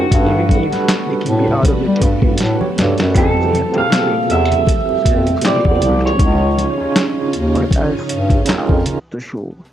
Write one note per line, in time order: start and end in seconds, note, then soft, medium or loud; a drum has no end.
0.00 0.14 G#3 medium
0.00 0.14 D#4 medium
0.00 1.07 F#4 medium
0.00 0.14 A#4 medium
0.00 0.14 C5 medium
0.00 0.14 G5 medium
0.10 0.60 G2 loud
0.10 0.66 G3 medium
0.10 6.15 G3 medium
0.10 6.15 A3 medium
0.10 3.13 B3 medium
0.10 0.66 D4 medium
0.10 3.13 F#4 medium
0.10 0.67 F#4 medium
0.10 0.67 A4 medium
0.10 kick loud
0.10 closed hi-hat medium
0.10 muted conga soft
0.14 0.68 B4 medium
0.49 kick medium
0.49 closed hi-hat soft
0.49 high conga medium
0.69 0.79 A2 soft
0.69 2.10 G3 medium
0.69 2.11 D4 medium
0.69 2.02 F#4 medium
0.69 2.02 A4 medium
0.69 2.03 B4 medium
0.69 closed hi-hat soft
0.73 snare soft
0.88 snare loud
0.88 clap medium
0.88 closed hi-hat medium
0.88 muted conga soft
1.26 1.57 A2 loud
1.26 closed hi-hat medium
1.48 low conga medium
1.63 kick medium
1.63 closed hi-hat medium
1.63 high conga medium
1.85 1.99 G3 medium
1.85 muted conga soft
2.01 2.19 G2 medium
2.01 kick medium
2.01 closed hi-hat medium
2.22 2.36 G2 medium
2.22 kick medium
2.38 2.57 A2 medium
2.38 2.60 F#4 soft
2.38 2.60 B4 medium
2.38 snare medium
2.38 closed hi-hat medium
2.61 2.77 G4 medium
2.61 2.77 C#5 medium
2.61 high conga medium
2.78 2.95 G2 medium
2.78 2.98 A4 medium
2.78 2.98 D5 medium
2.78 snare medium
2.78 closed hi-hat medium
2.78 low conga medium
2.98 3.13 F#2 medium
2.98 3.36 F#4 medium
2.98 3.36 B4 medium
2.98 snare medium
2.98 closed hi-hat soft
3.15 3.63 F2 loud
3.15 6.17 C3 medium
3.15 3.70 F3 medium
3.15 3.70 C4 medium
3.15 3.71 E4 medium
3.15 6.17 G4 medium
3.15 3.71 G4 medium
3.15 3.78 A4 loud
3.15 3.72 A4 medium
3.15 kick loud
3.15 closed hi-hat medium
3.15 muted conga soft
3.37 muted conga soft
3.54 closed hi-hat soft
3.54 high conga medium
3.73 3.83 E2 soft
3.73 5.15 C4 medium
3.73 5.14 F4 medium
3.73 5.16 G4 medium
3.78 3.82 G#4 medium
3.78 4.31 F5 loud
3.84 5.20 A4 medium
3.92 snare loud
3.92 clap medium
3.92 closed hi-hat medium
3.92 muted conga soft
4.30 4.61 E2 medium
4.30 5.46 E5 loud
4.30 closed hi-hat medium
4.52 closed hi-hat soft
4.52 low conga medium
4.67 kick medium
4.67 closed hi-hat medium
4.67 muted conga soft
4.67 high conga medium
4.89 4.97 F2 soft
4.89 muted conga soft
5.06 5.36 F2 medium
5.06 kick medium
5.06 closed hi-hat medium
5.27 closed hi-hat soft
5.41 6.14 F3 medium
5.41 6.15 C4 medium
5.41 6.15 E4 medium
5.41 6.16 G4 medium
5.41 snare medium
5.41 closed hi-hat medium
5.46 6.16 C5 medium
5.46 6.00 D5 medium
5.46 clap medium
5.65 5.79 E2 medium
5.65 kick medium
5.65 high conga medium
5.82 6.13 C2 medium
5.82 closed hi-hat medium
5.82 low conga medium
6.06 7.52 C#5 medium
6.18 6.67 C#2 loud
6.18 6.74 C#3 medium
6.18 9.01 C#3 medium
6.18 6.74 C#4 medium
6.18 9.01 C#4 medium
6.18 6.75 D#4 medium
6.18 9.01 D#4 medium
6.18 9.01 F4 medium
6.18 6.75 F4 medium
6.18 6.76 C#5 medium
6.18 kick loud
6.18 closed hi-hat medium
6.18 muted conga soft
6.57 closed hi-hat soft
6.57 high conga medium
6.77 6.87 D#2 soft
6.77 8.18 C#3 medium
6.77 8.18 C#4 medium
6.77 8.19 D#4 medium
6.77 8.20 F4 medium
6.77 8.20 C#5 medium
6.96 snare loud
6.96 clap medium
6.96 closed hi-hat medium
7.33 7.65 D#2 loud
7.33 closed hi-hat soft
7.55 closed hi-hat soft
7.55 low conga medium
7.70 kick medium
7.70 closed hi-hat medium
7.70 high conga medium
7.94 8.00 G2 soft
8.09 8.41 G2 loud
8.09 closed hi-hat medium
8.30 kick loud
8.30 closed hi-hat soft
8.46 8.57 F2 soft
8.46 9.01 C#3 medium
8.46 9.01 C#4 medium
8.46 9.01 D#4 medium
8.46 9.01 F4 medium
8.46 snare medium
8.46 closed hi-hat medium
8.50 9.01 A#4 medium
8.50 clap medium
8.69 8.83 F2 medium
8.69 kick medium
8.69 high conga medium
8.86 closed hi-hat medium
8.86 low conga medium